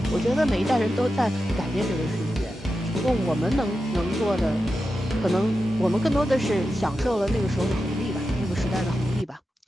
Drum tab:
CC |x---------------|----------------|x---------------|----------------|
HH |--o-o-o-o-o-o-o-|o-o-o-o-o-o-o-o-|--o-o-o-o-o-o-o-|o-o-o-o-o-o-o-o-|
SD |----o-------o---|----o-------o---|----o-------o---|----o-------o---|
BD |o--o------o-----|o-o--o--o--o--o-|o--o------o-----|o-o--o---o-o----|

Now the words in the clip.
我觉得每一代人都在改变这个世界，只不过我们能能做的，可能我们更多的是享受了那个时候的红利吧，那个时代的红利吧。